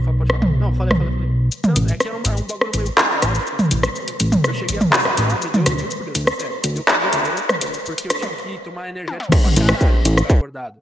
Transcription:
Already playing: analog synth bass B1
0.30 cross-stick
0.42 mid tom
0.91 cross-stick, mid tom
1.52 shaker
1.64 mid tom, shaker
1.76 analog synth bass A1, closed hi-hat, shaker
1.88 shaker
2.00 cross-stick, shaker
2.25 analog synth bass A1, closed hi-hat, shaker
2.37 shaker
2.49 shaker
2.61 cross-stick
2.74 analog synth bass A1, closed hi-hat, shaker
2.86 shaker
2.98 clap, shaker
3.22 analog synth bass A1, cross-stick, closed hi-hat, shaker
3.35 shaker
3.47 shaker
3.59 mid tom, shaker
3.71 analog synth bass A1, closed hi-hat, shaker
3.83 cross-stick, shaker
3.96 shaker
4.08 closed hi-hat
4.20 analog synth bass A1, closed hi-hat, shaker
4.32 mid tom, shaker
4.44 cross-stick, shaker
4.69 analog synth bass A1, closed hi-hat, shaker
4.81 mid tom, shaker
4.93 clap, shaker
5.05 cross-stick
5.17 analog synth bass A1, closed hi-hat, shaker
5.30 shaker
5.42 shaker
5.54 mid tom, shaker
5.66 analog synth bass D2, cross-stick, closed hi-hat, shaker
5.78 shaker
5.91 shaker
6.15 analog synth bass D2, closed hi-hat, shaker
6.27 cross-stick, shaker
6.39 shaker
6.64 analog synth bass D2, closed hi-hat, shaker
6.76 shaker
6.88 cross-stick, clap, shaker
7.13 analog synth bass D2, closed hi-hat, shaker
7.25 shaker
7.37 shaker
7.49 cross-stick, mid tom, shaker
7.61 analog synth bass D2, closed hi-hat, shaker
7.74 shaker
7.86 shaker
7.98 closed hi-hat
8.10 analog synth bass D2, cross-stick, closed hi-hat, shaker
8.22 mid tom, shaker
9.08 high tom
9.20 mid tom
9.32 kick, cross-stick, crash, shaker
9.44 mid tom
9.56 analog synth bass A1, closed hi-hat, shaker
9.69 cross-stick, shaker
9.81 kick, shaker
10.05 analog synth bass A1, closed hi-hat, shaker
10.18 cross-stick, shaker
10.30 kick, shaker

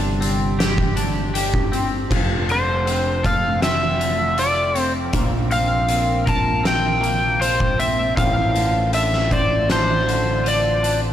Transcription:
Already playing: picked electric bass G1, clean electric guitar G2 C4 D4, ambient pad C3 D3 G3 D4 G4
0.21 clean electric guitar C4, closed hi-hat
0.59 clean electric guitar G4, snare, closed hi-hat
0.78 kick
0.96 clean electric guitar D4, closed hi-hat
1.34 clean electric guitar G4, closed hi-hat
1.54 kick
1.72 clean electric guitar C4, closed hi-hat
2.10 picked electric bass F1, ambient pad C3 F3 A3 D4 A4, clean electric guitar F3, kick, crash
2.48 clean electric guitar D3, electric slide guitar C5, closed hi-hat
2.86 clean electric guitar C4, closed hi-hat
3.23 clean electric guitar A4, electric slide guitar F5, kick, closed hi-hat
3.62 clean electric guitar C4, electric slide guitar E5, snare, closed hi-hat
3.99 clean electric guitar D3, closed hi-hat
4.38 clean electric guitar F4, electric slide guitar D5, closed hi-hat
4.75 clean electric guitar C4, closed hi-hat
4.80 electric slide guitar C5
5.12 picked electric bass A#1, ambient pad A#3 F4 A#4, clean electric guitar A#3, kick, closed hi-hat
5.50 clean electric guitar C4, electric slide guitar F5, closed hi-hat
5.88 clean electric guitar C4, closed hi-hat
6.26 clean electric guitar A#4, electric slide guitar A5, kick, closed hi-hat
6.63 clean electric guitar C4, electric slide guitar G5, snare, closed hi-hat
7.01 clean electric guitar A#3, closed hi-hat
7.40 clean electric guitar F4, electric slide guitar C5, closed hi-hat
7.60 kick
7.78 clean electric guitar C4, electric slide guitar E5, closed hi-hat
8.16 picked electric bass A1, clean electric guitar A2, ambient pad D3 A3 C4 C5, electric slide guitar F5, kick, closed hi-hat
8.54 clean electric guitar D3, closed hi-hat
8.93 clean electric guitar D4, electric slide guitar E5, closed hi-hat
9.13 snare
9.31 clean electric guitar C5, electric slide guitar D5, kick, closed hi-hat
9.69 clean electric guitar D4, electric slide guitar C5, snare, closed hi-hat
10.06 clean electric guitar D3, closed hi-hat
10.44 clean electric guitar F4, closed hi-hat
10.48 electric slide guitar D5
10.83 clean electric guitar D4, closed hi-hat

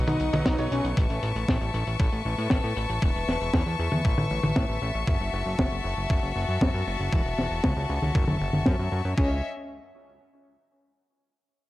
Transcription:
Already playing: grand piano F#3 B3 D#4 B4, string section B4 D#5 F#5 C#6
0.07 analog synth bass B1, analog synth lead D#4, closed hi-hat, high tom
0.20 analog synth bass B1, closed hi-hat
0.33 analog synth bass B1, grand piano F#3 B3 D#4 D#5, closed hi-hat, high tom
0.46 analog synth bass B1, analog synth lead D#4, kick, snare, closed hi-hat
0.58 analog synth bass B1, grand piano F#3 B3 D#4 C#5, closed hi-hat
0.71 analog synth bass B1, analog synth lead C#4, closed hi-hat
0.84 analog synth bass B1, closed hi-hat
0.97 analog synth bass A1, string section B4 E5 A5, kick, closed hi-hat
1.10 analog synth bass A1, closed hi-hat
1.23 analog synth bass A1, closed hi-hat
1.35 analog synth bass A1, closed hi-hat
1.48 analog synth bass A1, kick, snare, closed hi-hat
1.61 analog synth bass A1, closed hi-hat
1.74 analog synth bass A1, closed hi-hat
1.87 analog synth bass A1, closed hi-hat
1.99 analog synth bass A1, kick, closed hi-hat
2.12 analog synth bass A1, closed hi-hat
2.25 analog synth bass A1
2.38 analog synth bass A2, closed hi-hat
2.50 analog synth bass A1, kick, snare, closed hi-hat
2.64 analog synth bass A2, closed hi-hat
2.77 analog synth bass A1, closed hi-hat
2.89 analog synth bass A1, closed hi-hat
3.02 analog synth bass E1, kick, closed hi-hat
3.15 analog synth bass E1, closed hi-hat
3.28 analog synth bass E1, snare, closed hi-hat
3.41 analog synth bass E1, closed hi-hat
3.54 analog synth bass E2, kick, snare, closed hi-hat
3.66 analog synth bass E2, closed hi-hat
3.79 analog synth bass E2, closed hi-hat
3.92 analog synth bass E2, closed hi-hat, high tom
4.05 analog synth bass A1, kick, closed hi-hat
4.18 analog synth bass A1, closed hi-hat, high tom
4.31 analog synth bass A1
4.43 analog synth bass A1, closed hi-hat, high tom
4.56 analog synth bass A1, kick, snare, closed hi-hat
4.69 analog synth bass A1, closed hi-hat
4.82 analog synth bass A1, closed hi-hat
4.95 analog synth bass A1, closed hi-hat
5.07 analog synth bass F#1, string section F#4 A5, kick, closed hi-hat
5.20 analog synth bass F#1, closed hi-hat
5.33 analog synth bass F#1, closed hi-hat
5.46 analog synth bass F#1, closed hi-hat
5.59 analog synth bass F#1, kick, snare, closed hi-hat
5.71 analog synth bass F#1, closed hi-hat
5.84 analog synth bass F#1, closed hi-hat
5.97 analog synth bass F#1, closed hi-hat
6.10 analog synth bass F#1, kick, closed hi-hat
6.23 analog synth bass F#1, closed hi-hat
6.36 analog synth bass F#1
6.48 analog synth bass F#2, closed hi-hat
6.61 analog synth bass F#1, kick, snare, closed hi-hat
6.74 analog synth bass F#2
6.87 analog synth bass F#1, closed hi-hat
7.00 analog synth bass F#1, closed hi-hat
7.13 analog synth bass E1, kick, closed hi-hat
7.25 analog synth bass E1, closed hi-hat
7.38 analog synth bass E1, snare, closed hi-hat
7.51 analog synth bass E1, closed hi-hat
7.64 analog synth bass C#2, kick, snare, closed hi-hat
7.77 analog synth bass C#2, closed hi-hat
7.89 analog synth bass C#2, closed hi-hat
8.02 analog synth bass C#2, closed hi-hat, high tom
8.15 analog synth bass F#1, kick, closed hi-hat
8.28 analog synth bass F#1, closed hi-hat, high tom
8.41 analog synth bass F#1, closed hi-hat
8.53 analog synth bass F#1, closed hi-hat, high tom
8.65 analog synth bass F#2, kick, snare, closed hi-hat
8.79 analog synth bass F#2, closed hi-hat
8.91 analog synth bass F#2, closed hi-hat
9.04 analog synth bass F#2, closed hi-hat
9.18 analog synth bass C#2, analog synth lead C#4, string section C#4 C#5 D#5 E5, kick

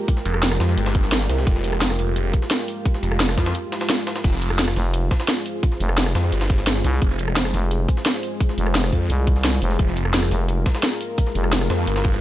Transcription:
Already playing: analog synth pad G#3 F4 G4 A#4
0.08 kick, closed hi-hat
0.17 snare
0.25 detuned saw bass F1, closed hi-hat
0.34 cross-stick
0.43 snare, closed hi-hat
0.52 cross-stick, snare
0.60 detuned saw bass F2, snare, closed hi-hat, open hi-hat
0.69 snare
0.77 detuned saw bass G1, snare, closed hi-hat
0.86 snare, closed hi-hat
0.95 kick, snare, closed hi-hat
1.04 snare, closed hi-hat
1.12 snare, closed hi-hat
1.21 snare
1.29 detuned saw bass C2, snare, closed hi-hat, open hi-hat
1.38 snare
1.47 detuned saw bass F1, kick, closed hi-hat
1.56 snare
1.64 closed hi-hat
1.73 cross-stick
1.81 snare, closed hi-hat
1.90 cross-stick, snare
1.99 detuned saw bass F1, closed hi-hat, open hi-hat
2.16 closed hi-hat
2.34 kick, closed hi-hat
2.42 snare
2.51 snare, closed hi-hat
2.68 closed hi-hat, open hi-hat
2.86 kick, closed hi-hat
2.94 snare
3.03 detuned saw bass F1, closed hi-hat
3.12 cross-stick
3.20 snare, closed hi-hat
3.29 cross-stick, snare
3.38 detuned saw bass F2, kick, snare, closed hi-hat, open hi-hat
3.46 snare, closed hi-hat
3.55 closed hi-hat
3.72 snare, closed hi-hat
3.81 snare, closed hi-hat
3.90 snare, closed hi-hat
4.07 snare, closed hi-hat, open hi-hat
4.16 snare, closed hi-hat
4.24 detuned saw bass F1, analog synth pad G#4 C5, kick, closed hi-hat, crash
4.33 snare
4.42 closed hi-hat
4.50 cross-stick
4.59 snare, closed hi-hat
4.68 cross-stick, snare
4.76 fm bass F1, snare, closed hi-hat, open hi-hat
4.94 closed hi-hat
5.11 kick, snare, closed hi-hat
5.20 snare, closed hi-hat
5.28 snare, closed hi-hat
5.46 closed hi-hat, open hi-hat
5.63 kick, closed hi-hat
5.72 snare
5.80 fm bass F1, closed hi-hat
5.89 cross-stick
5.98 snare, closed hi-hat
6.06 cross-stick, snare
6.15 detuned saw bass F2, snare, closed hi-hat, open hi-hat
6.24 snare
6.32 detuned saw bass G1, snare, closed hi-hat
6.41 snare, closed hi-hat
6.50 kick, snare, closed hi-hat
6.58 snare, closed hi-hat
6.67 snare, closed hi-hat
6.76 snare
6.84 fm bass C2, snare, closed hi-hat, open hi-hat
6.93 snare
7.02 detuned saw bass F1, kick, closed hi-hat
7.10 snare
7.19 closed hi-hat
7.28 cross-stick
7.36 snare, closed hi-hat
7.45 cross-stick, snare
7.54 fm bass F1, snare, closed hi-hat, open hi-hat
7.71 closed hi-hat
7.88 kick, closed hi-hat
7.97 snare
8.06 snare, closed hi-hat
8.23 closed hi-hat, open hi-hat
8.40 kick, closed hi-hat
8.49 snare
8.58 fm bass F1, closed hi-hat
8.66 cross-stick
8.75 snare, closed hi-hat
8.84 cross-stick, snare
8.92 detuned saw bass F2, kick, closed hi-hat, open hi-hat
9.10 fm bass C2, closed hi-hat
9.27 kick, closed hi-hat
9.36 snare
9.45 snare, closed hi-hat
9.62 fm bass F1, closed hi-hat, open hi-hat
9.71 snare
9.79 detuned saw bass F1, analog synth pad A#4, kick, closed hi-hat
9.88 snare
9.97 closed hi-hat
10.05 cross-stick
10.14 snare, closed hi-hat
10.23 cross-stick, snare
10.31 fm bass F1, snare, closed hi-hat, open hi-hat
10.49 closed hi-hat
10.66 kick, snare, closed hi-hat
10.75 snare, closed hi-hat
10.83 snare, closed hi-hat
11.01 closed hi-hat, open hi-hat
11.18 kick, closed hi-hat
11.27 snare
11.35 fm bass F1, closed hi-hat
11.44 cross-stick
11.53 snare, closed hi-hat
11.61 cross-stick, snare
11.70 detuned saw bass F2, snare, closed hi-hat, open hi-hat
11.79 snare
11.87 detuned saw bass G1, snare, closed hi-hat
11.96 snare, closed hi-hat
12.05 kick, snare, closed hi-hat
12.13 snare, closed hi-hat

